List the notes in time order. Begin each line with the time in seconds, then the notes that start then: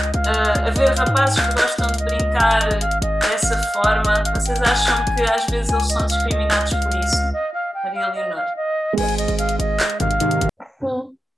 Already playing: C#2 D#5
0.03 closed hi-hat
0.14 C#2 F5, closed hi-hat
0.24 closed hi-hat
0.34 closed hi-hat
0.45 closed hi-hat
0.55 C#2, closed hi-hat
0.76 C#2 D#5, closed hi-hat
0.87 closed hi-hat
0.96 F5, closed hi-hat
1.06 G#2, closed hi-hat
1.17 G5, closed hi-hat
1.27 closed hi-hat
1.37 C#2 F5, clap, closed hi-hat, open hi-hat
1.44 closed hi-hat
1.51 closed hi-hat
1.58 D#5, clap, closed hi-hat
1.68 closed hi-hat
1.78 C#2 F5, closed hi-hat
1.84 closed hi-hat
1.89 closed hi-hat
1.94 closed hi-hat
1.98 D#5, closed hi-hat
2.09 closed hi-hat
2.20 C#2, closed hi-hat
2.40 G#1 G#5, closed hi-hat
2.51 closed hi-hat
2.61 D#5, closed hi-hat
2.71 G#1, closed hi-hat
2.81 F5, closed hi-hat
2.91 closed hi-hat
3.02 G#1 D#5, closed hi-hat
3.22 clap, closed hi-hat
3.32 closed hi-hat
3.42 G#1 F5, closed hi-hat
3.53 closed hi-hat
3.63 closed hi-hat
3.74 closed hi-hat
3.84 G#1, closed hi-hat
4.04 G#1 D#5, closed hi-hat
4.15 closed hi-hat
4.25 F5, closed hi-hat
4.35 G#1, closed hi-hat
4.46 G5, closed hi-hat
4.56 closed hi-hat
4.66 G#1 G#5, clap, closed hi-hat
4.87 clap, closed hi-hat
4.96 closed hi-hat
5.07 G#1, closed hi-hat
5.17 closed hi-hat
5.27 G5, closed hi-hat
5.38 closed hi-hat
5.48 G#1, closed hi-hat
5.69 C#2 G#5, closed hi-hat
5.80 closed hi-hat
5.90 D#5, closed hi-hat
6.00 C#2, closed hi-hat
6.10 F5, closed hi-hat
6.20 closed hi-hat
6.31 C#2 D#5, closed hi-hat
6.51 clap, closed hi-hat
6.61 closed hi-hat
6.71 C#2 F5, closed hi-hat
6.82 closed hi-hat
6.92 closed hi-hat
7.02 closed hi-hat
7.13 C#2, closed hi-hat
7.33 D#5
7.54 F5
7.74 G5
7.95 F5
8.15 D#5
8.36 F5
8.57 D#5
8.93 G#3 G#4
8.98 G#1 C5 G#5, closed hi-hat, crash
9.03 D#5
9.08 closed hi-hat
9.18 D#5, closed hi-hat
9.28 G#1, closed hi-hat
9.39 F5, closed hi-hat
9.49 closed hi-hat
9.59 G#1 D#5, closed hi-hat
9.80 clap, closed hi-hat
9.90 closed hi-hat
10.00 G#1 G#2 C3 D#3 F5, closed hi-hat
10.11 closed hi-hat
10.20 G#2 C3 D#3, closed hi-hat
10.31 closed hi-hat
10.41 G#1, closed hi-hat